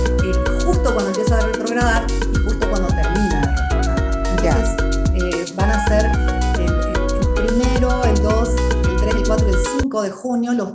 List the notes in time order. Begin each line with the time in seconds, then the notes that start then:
Already playing: B1 B4
0.06 B3 D#4 F#4 B4, cross-stick, shaker
0.19 C#5, kick, high agogo, shaker
0.33 shaker
0.46 F#1 B3 D#4 F#4 B4, cross-stick, high agogo, shaker
0.60 shaker
0.73 B4, kick, shaker
0.87 high agogo, shaker
0.99 open hi-hat, shaker
1.08 C#5
1.14 B4, shaker
1.27 kick, shaker
1.40 high agogo, shaker
1.54 B3 D#4 F#4 B4, cross-stick, shaker
1.67 shaker
1.81 F#1 C#4 E4 F#4 A#4, kick, high agogo, shaker
1.96 A#4 C#5, shaker
2.09 F#4 A#4, open hi-hat, shaker
2.22 C#4 E4 F#4 A#4, cross-stick, shaker
2.35 kick, high agogo, shaker
2.49 shaker
2.62 E1 C#4 E4 F#4 A#4 C#5, cross-stick, high agogo, shaker
2.76 shaker
2.89 G#1 G#5, kick, shaker
3.03 E4 G#4, high agogo, shaker
3.15 cross-stick, open hi-hat, shaker
3.30 F#1 F#4 A#4, shaker
3.43 C#2 F#5, kick, cross-stick, shaker
3.57 high agogo, shaker
3.70 A#1 C#4 E4 F#4 G#4 A#4 E5, shaker
3.79 F#5
3.83 E5, shaker
3.97 F#1 C#4 E4 F#4 A#4, kick, high agogo, shaker
4.12 shaker
4.25 F#4 A#4, open hi-hat, shaker
4.38 C#4 E4 F#4 G#4 A#4, cross-stick, shaker
4.51 F#4 A#4, kick, high agogo, shaker
4.65 shaker
4.78 F#1 C#4 E4 F#4 A#4, cross-stick, high agogo, shaker
4.92 shaker
5.05 kick, shaker
5.19 high agogo, shaker
5.32 F#4 A#4, open hi-hat, shaker
5.47 shaker
5.60 A#4 C#5 G#5, kick, shaker
5.73 high agogo, shaker
5.86 B1 B3 D#4 F#4 B4, cross-stick, shaker
5.99 shaker
6.13 B3 D#4 F#4 B4 F#5, kick, high agogo, shaker
6.28 A#4 C#5, shaker
6.41 G#4 B4, open hi-hat, shaker
6.54 B3 D#4 F#4 B4 D#5, cross-stick, shaker
6.67 kick, high agogo, shaker
6.82 shaker
6.95 F#1 B3 D#4 F#4 G#4 B4 C#5, cross-stick, high agogo, shaker
7.09 shaker
7.22 D#1 B4, kick, shaker
7.36 E4 G#4, high agogo, shaker
7.48 cross-stick, open hi-hat, shaker
7.63 G#1 G#4 B4, shaker
7.76 F#1 C#5, kick, cross-stick, shaker
7.89 high agogo, shaker
8.03 C#2 B3 D#4 E4 F#4 G#4 B4, shaker
8.16 shaker
8.30 B1 B3 D#4 F#4 B4, kick, high agogo, shaker
8.45 shaker
8.57 G#4 B4, open hi-hat, shaker
8.71 B3 D#4 E4 F#4 G#4 B4, cross-stick, shaker
8.84 F#4 B4, kick, high agogo, shaker
8.98 shaker
9.11 F#1 B3 D#4 F#4 B4, cross-stick, high agogo, shaker
9.25 shaker
9.38 kick, shaker
9.52 F#1, high agogo, shaker
9.64 G#4 B4, open hi-hat, shaker
9.79 B1, cross-stick, shaker